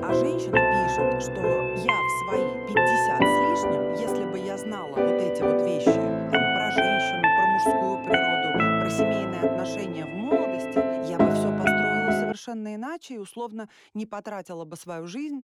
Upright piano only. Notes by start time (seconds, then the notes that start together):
Already playing: C2 C3 B3 E4 F#4 C5 D5 G5
0.09 B2 E4 C5 E5
0.53 C2 B2 C3 A4 C5
0.97 B3 A4 C5
1.42 B2 A4 C5
2.31 B3 A4 C5
2.75 B2 A4 C5
3.19 G1 G2 B3 G4 D5
3.63 B3 G4 D5
4.07 B3 G4 B4
4.96 B3 G4 D5
5.42 B3 G4 D5
5.86 A1 A2 C4 A4 E5
6.32 C4 A4 E5
6.75 C4 A4 E5
7.65 C4 A4 E5
8.10 C4 A4 E5
8.54 A1 A2
8.98 C4 A4 E5
9.42 C4 A4 E5
10.31 C4 A4 E5
10.76 C4 A4 E5
11.19 G#1 G#2 G#3 F#4 E5
11.64 G#3 F#4 E5
12.07 G#3 F#4 E5